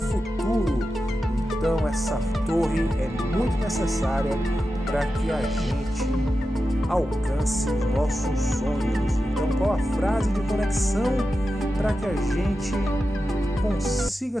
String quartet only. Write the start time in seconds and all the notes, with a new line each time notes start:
Already playing: B4
1.23 G3
1.30 C4
1.91 F3 A4
5.71 A3
5.78 D4
6.49 G4
7.52 C4
11.41 B4